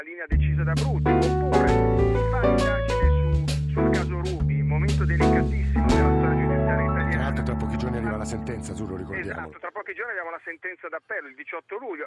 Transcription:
0.32 1.62 D2 medium
0.32 brush sweep soft
0.32 kick soft
0.76 snare medium
0.76 hi-hat pedal medium
1.06 1.19 A3 medium
1.06 1.19 B3 medium
1.06 1.20 E4 medium
1.06 1.22 F4 medium
1.06 1.19 F#4 medium
1.22 1.52 F#4 medium
1.22 snare medium
1.22 hi-hat pedal soft
1.52 2.08 G3 medium
1.52 2.08 B3 medium
1.52 2.09 C#4 medium
1.52 2.09 F#4 medium
1.52 1.67 G#4 medium
1.52 snare soft
1.67 2.97 A1 medium
1.67 1.96 A4 medium
1.67 brush sweep soft
1.67 kick soft
1.67 snare soft
1.97 2.12 G4 medium
1.97 kick soft
2.15 2.42 B4 medium
2.42 2.55 G3 medium
2.42 2.56 B3 medium
2.42 2.56 C#4 medium
2.42 2.56 F#4 medium
2.42 2.57 D5 medium
2.58 2.88 C#5 medium
2.58 snare medium
2.58 hi-hat pedal medium
2.88 3.30 B4 medium
2.88 snare soft
3.02 4.35 D2 medium
3.02 brush sweep soft
3.02 kick soft
3.33 kick soft
3.48 snare medium
3.48 hi-hat pedal medium
3.77 3.90 A3 medium
3.77 3.91 B3 soft
3.77 3.91 E4 medium
3.77 3.91 F#4 medium
3.94 snare medium
3.94 hi-hat pedal soft
4.25 snare soft
4.40 5.33 D2 medium
4.40 brush sweep soft
4.40 kick soft
4.88 snare medium
4.88 hi-hat pedal medium
5.20 5.35 A3 medium
5.20 5.35 B3 medium
5.20 5.35 E4 medium
5.20 5.36 F#4 medium
5.20 snare soft
5.37 5.85 C#2 medium
5.76 9.22 D2 medium
5.84 9.31 B2 medium
5.89 9.32 D2 medium
5.89 9.38 E4 soft
5.89 6.41 A4 medium
5.89 kick medium
5.89 snare medium
6.00 9.47 F#4 medium
6.42 9.85 A4 soft
6.49 9.92 C#5 soft
6.58 10.01 E5 soft
6.67 10.10 A5 soft
6.77 10.20 C#6 soft
6.88 10.31 E6 soft
7.00 10.42 A6 soft

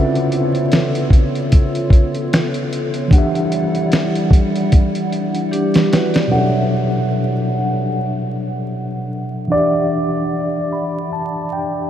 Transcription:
0.00 3.05 C#3 medium
0.00 3.08 B3 medium
0.00 3.06 C#4 medium
0.00 3.07 F4 medium
0.00 3.08 F4 medium
0.00 3.08 A4 medium
0.00 3.09 B4 medium
0.00 3.08 C#5 medium
0.00 3.10 E5 medium
0.15 closed hi-hat soft
0.32 closed hi-hat medium
0.55 closed hi-hat soft
0.72 finger snap medium
0.72 snare loud
0.72 closed hi-hat medium
0.95 closed hi-hat medium
1.10 kick medium
1.10 closed hi-hat medium
1.35 closed hi-hat soft
1.52 kick medium
1.52 closed hi-hat medium
1.75 closed hi-hat soft
1.90 kick medium
1.90 closed hi-hat medium
2.15 closed hi-hat soft
2.33 finger snap medium
2.33 snare loud
2.33 closed hi-hat medium
2.54 closed hi-hat medium
2.73 closed hi-hat medium
2.94 closed hi-hat medium
3.08 6.26 E3 medium
3.08 6.28 G3 medium
3.08 6.27 D4 medium
3.08 6.28 E4 medium
3.08 6.28 D5 medium
3.08 6.28 F#5 medium
3.08 kick loud
3.13 6.29 G4 medium
3.13 6.28 F#5 medium
3.13 closed hi-hat medium
3.18 6.31 E5 medium
3.35 closed hi-hat soft
3.52 closed hi-hat medium
3.75 closed hi-hat soft
3.92 finger snap medium
3.92 snare loud
3.92 closed hi-hat medium
4.15 closed hi-hat soft
4.31 kick medium
4.31 closed hi-hat medium
4.56 closed hi-hat soft
4.72 kick medium
4.72 closed hi-hat loud
4.95 closed hi-hat soft
5.12 closed hi-hat medium
5.35 closed hi-hat soft
5.51 5.90 D4 medium
5.51 5.89 G4 medium
5.51 closed hi-hat medium
5.74 snare medium
5.74 closed hi-hat medium
5.91 6.13 F#4 medium
5.91 6.13 B4 medium
5.91 snare medium
5.91 closed hi-hat medium
6.13 6.52 G4 medium
6.13 6.51 D5 medium
6.13 snare medium
6.13 closed hi-hat medium
6.27 9.45 B2 soft
6.27 9.46 F#3 medium
6.27 6.39 C#4 soft
6.32 9.48 A4 medium
6.32 9.49 C#5 soft
6.32 9.47 F#5 medium
6.38 9.49 D4 soft
6.38 9.50 E5 medium
9.48 11.85 E3 medium
9.48 11.87 D4 medium
9.52 11.89 G4 medium
9.52 11.90 D5 medium
9.52 11.88 F#5 soft
9.58 11.90 E5 medium
10.73 11.09 B5 medium
11.13 11.49 A5 medium
11.53 11.89 G5 medium

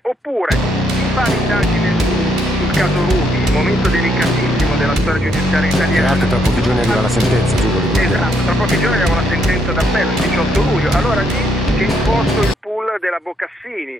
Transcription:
0.50 1.59 B0 medium
0.50 1.61 B1 loud
0.50 1.62 F#2 medium
0.50 1.62 B2 loud
0.50 5.32 B3 medium
0.50 3.47 F#4 medium
0.50 5.31 B4 medium
0.50 kick loud
0.50 ride loud
0.89 snare soft
0.89 ride medium
1.26 snare loud
1.26 ride medium
1.62 1.98 A1 medium
1.62 1.98 A2 medium
1.62 1.99 E3 medium
1.62 1.99 A3 loud
1.62 kick loud
1.62 ride medium
1.99 2.71 B0 loud
1.99 2.73 B1 medium
1.99 2.73 F#2 medium
1.99 2.73 B2 medium
1.99 kick loud
1.99 ride loud
2.38 ride medium
2.72 3.08 G1 loud
2.72 3.10 G2 medium
2.72 3.10 D3 loud
2.72 3.10 G3 loud
2.72 ride loud
2.77 snare loud
2.95 snare soft
3.10 3.81 B0 medium
3.10 3.85 B1 medium
3.10 3.83 F#2 loud
3.10 3.83 B2 loud
3.10 kick loud
3.10 ride medium
3.47 5.33 E4 medium
3.47 kick loud
3.47 ride loud
3.84 4.20 B1 loud
3.84 4.21 B2 medium
3.84 4.21 F#3 medium
3.84 4.22 B3 loud
3.84 kick loud
3.84 snare soft
3.84 ride medium
4.22 4.57 B0 loud
4.22 4.59 B1 medium
4.22 4.59 F#2 loud
4.22 4.59 B2 loud
4.22 snare loud
4.22 ride loud
4.59 4.95 D1 loud
4.59 4.96 D2 loud
4.59 4.96 A2 medium
4.59 4.96 D3 loud
4.59 kick loud
4.59 ride medium
4.96 5.32 B0 medium
4.96 5.27 B1 medium
4.96 5.27 F#2 medium
4.96 kick medium
4.96 ride loud
5.33 6.42 F#1 loud
5.33 6.45 F#2 medium
5.33 6.46 C#3 medium
5.33 6.46 F#3 medium
5.33 6.46 C#4 medium
5.33 6.45 F#4 medium
5.33 ride medium
5.71 snare loud
5.71 ride medium
5.92 snare soft
6.08 ride medium
6.45 7.54 B0 loud
6.45 7.56 B1 medium
6.45 7.57 F#2 loud
6.45 7.57 B2 loud
6.45 12.54 B3 medium
6.45 12.54 F#4 medium
6.45 12.54 B4 medium
6.45 kick loud
6.45 ride loud
6.84 snare soft
6.84 ride medium
7.20 snare loud
7.20 ride medium
7.57 7.93 A1 loud
7.57 7.94 A2 loud
7.57 7.94 E3 loud
7.57 7.95 A3 loud
7.57 kick loud
7.57 ride medium
7.94 8.66 B0 loud
7.94 8.68 B1 loud
7.94 8.69 F#2 medium
7.94 8.69 B2 medium
7.94 kick loud
7.94 ride loud
8.32 ride medium
8.69 9.04 G1 loud
8.69 9.05 G2 medium
8.69 9.06 D3 loud
8.69 9.06 G3 medium
8.69 snare loud
8.69 ride loud
9.06 9.78 B0 medium
9.06 9.80 B1 loud
9.06 9.80 F#2 loud
9.06 9.80 B2 loud
9.06 kick loud
9.06 ride medium
9.43 kick loud
9.43 ride loud
9.80 10.16 B1 medium
9.80 10.17 B2 medium
9.80 10.18 F#3 medium
9.80 10.18 B3 medium
9.80 kick loud
9.80 snare soft
9.80 ride medium
10.17 10.53 B0 loud
10.17 10.54 B1 medium
10.17 10.55 F#2 medium
10.17 10.55 B2 loud
10.17 snare loud
10.17 ride medium
10.55 10.90 D1 medium
10.55 10.90 D2 medium
10.55 10.91 A2 loud
10.55 10.92 D3 loud
10.55 kick loud
10.55 ride medium
10.91 11.28 D1 loud
10.91 11.29 D2 medium
10.91 11.29 A2 loud
10.91 11.30 D3 loud
10.91 kick loud
10.91 ride loud
11.30 11.65 B0 loud
11.30 11.66 B1 medium
11.30 11.67 F#2 medium
11.30 11.67 B2 loud
11.30 ride medium
11.67 12.02 D1 loud
11.67 12.04 D2 medium
11.67 12.04 A2 medium
11.67 12.05 D3 medium
11.67 kick medium
11.89 snare medium
12.05 12.40 C#1 loud
12.05 12.41 C#2 medium
12.05 12.41 G#2 loud
12.05 12.42 C#3 loud
12.05 kick medium
12.27 snare loud
12.41 12.54 B0 medium
12.41 12.54 B1 medium
12.41 12.54 F#2 loud
12.41 12.54 B2 loud
12.41 kick loud
12.41 crash loud

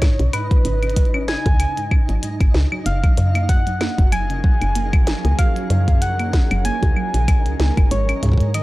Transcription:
0.00 0.15 G#2 medium
0.00 8.63 D#4 medium
0.00 0.35 C#5 loud
0.00 8.63 D#5 medium
0.00 kick loud
0.00 snare loud
0.00 closed hi-hat medium
0.00 claves medium
0.19 0.28 B1 loud
0.19 0.30 C#3 medium
0.19 closed hi-hat soft
0.33 0.47 G#2 medium
0.33 1.30 B4 loud
0.33 closed hi-hat medium
0.33 claves medium
0.51 0.62 F3 medium
0.51 kick loud
0.51 closed hi-hat soft
0.65 1.36 G#1 loud
0.65 0.79 C#3 medium
0.65 closed hi-hat medium
0.83 0.96 C#3 medium
0.83 closed hi-hat soft
0.83 claves medium
0.90 closed hi-hat soft
0.96 1.13 F#3 medium
0.96 kick loud
0.96 closed hi-hat loud
1.05 closed hi-hat soft
1.14 1.27 C#4 loud
1.14 claves medium
1.28 1.36 C#3 medium
1.28 2.54 G#5 loud
1.28 snare loud
1.28 closed hi-hat soft
1.46 1.65 C#2 loud
1.46 1.57 G#2 medium
1.46 kick loud
1.46 closed hi-hat soft
1.60 1.73 C#3 medium
1.60 closed hi-hat medium
1.60 claves medium
1.77 1.88 G#2 medium
1.77 closed hi-hat soft
1.91 1.99 C#2 medium
1.91 kick loud
1.91 claves medium
2.09 2.18 G#1 medium
2.09 2.15 F#3 medium
2.09 closed hi-hat soft
2.23 2.40 G#2 medium
2.23 closed hi-hat medium
2.40 2.49 G#1 medium
2.40 2.51 C#2 medium
2.40 kick loud
2.40 closed hi-hat soft
2.40 claves soft
2.54 2.66 C#2 loud
2.54 2.68 C#3 loud
2.54 snare loud
2.72 2.85 F#3 medium
2.72 claves medium
2.86 3.08 F#1 loud
2.86 3.00 C#3 medium
2.86 7.87 F3 medium
2.86 7.87 F#3 medium
2.86 7.87 C#4 medium
2.86 7.87 G#4 medium
2.86 8.63 A#4 medium
2.86 3.51 F5 loud
2.86 closed hi-hat medium
3.04 3.14 F#3 medium
3.04 kick loud
3.04 closed hi-hat soft
3.04 claves soft
3.18 3.88 F#2 medium
3.18 3.31 C#3 medium
3.18 closed hi-hat medium
3.35 3.46 A#3 medium
3.35 closed hi-hat soft
3.35 claves medium
3.49 3.63 F#3 medium
3.49 4.12 F#5 loud
3.49 kick loud
3.49 closed hi-hat medium
3.67 3.80 F#3 medium
3.67 closed hi-hat soft
3.81 3.98 A#3 medium
3.81 snare loud
3.81 closed hi-hat soft
3.81 claves soft
3.98 4.52 F#1 loud
3.98 4.12 F#4 loud
3.98 kick loud
3.98 closed hi-hat soft
4.12 4.21 F#3 medium
4.12 5.40 G#5 loud
4.12 closed hi-hat medium
4.12 claves medium
4.30 4.41 C#3 medium
4.30 closed hi-hat soft
4.44 4.58 F#3 medium
4.44 kick loud
4.62 5.15 F#1 medium
4.62 4.72 C#3 medium
4.62 closed hi-hat soft
4.62 claves medium
4.75 4.89 A#3 medium
4.75 closed hi-hat medium
4.93 5.04 F#3 medium
4.93 kick loud
4.93 closed hi-hat soft
4.93 claves medium
5.07 5.24 F#3 medium
5.07 snare loud
5.07 closed hi-hat medium
5.25 5.34 C#2 loud
5.25 5.38 A#3 medium
5.25 closed hi-hat soft
5.39 5.55 F#4 loud
5.39 6.03 F5 loud
5.39 kick loud
5.39 closed hi-hat medium
5.39 claves medium
5.56 5.63 F#3 medium
5.56 closed hi-hat soft
5.70 6.41 F#2 loud
5.70 5.84 C#3 medium
5.70 closed hi-hat medium
5.88 5.99 F#3 medium
5.88 kick loud
5.88 closed hi-hat soft
6.02 6.15 C#3 medium
6.02 6.67 F#5 loud
6.02 closed hi-hat medium
6.19 6.30 A#3 medium
6.19 closed hi-hat soft
6.19 claves medium
6.33 6.47 F#3 medium
6.33 kick loud
6.33 snare loud
6.33 closed hi-hat soft
6.51 6.70 F#1 loud
6.51 6.64 F#3 medium
6.51 closed hi-hat soft
6.51 claves medium
6.65 6.82 A#3 medium
6.65 7.91 G#5 loud
6.65 closed hi-hat medium
6.83 6.92 C#2 loud
6.83 6.96 F#4 loud
6.83 kick loud
6.83 closed hi-hat soft
6.97 7.05 F#3 medium
6.97 claves medium
7.14 7.47 A#1 loud
7.14 7.25 C#3 medium
7.14 closed hi-hat medium
7.28 7.42 F#3 medium
7.28 kick loud
7.28 closed hi-hat medium
7.28 claves medium
7.46 7.55 C#2 medium
7.46 7.56 C#3 medium
7.46 closed hi-hat soft
7.60 7.71 C#2 medium
7.60 7.73 A#3 medium
7.60 snare loud
7.60 closed hi-hat medium
7.77 7.86 F#1 medium
7.77 7.88 F#3 medium
7.77 kick loud
7.77 closed hi-hat soft
7.77 claves medium
7.91 8.13 G#1 loud
7.91 8.63 G#3 medium
7.91 8.08 G#3 medium
7.91 8.63 D#4 medium
7.91 8.63 F#4 medium
7.91 8.63 C#5 medium
7.91 8.51 C#5 loud
7.91 closed hi-hat medium
8.09 8.22 C#4 medium
8.09 closed hi-hat soft
8.09 claves medium
8.23 8.63 G#2 medium
8.23 8.40 G#4 loud
8.23 kick soft
8.23 closed hi-hat medium
8.26 kick medium
8.29 kick medium
8.32 kick medium
8.33 kick medium
8.38 8.47 G#3 medium
8.38 kick medium
8.38 closed hi-hat soft
8.54 8.63 D#3 medium
8.54 8.63 D#5 loud
8.54 closed hi-hat medium
8.54 claves medium

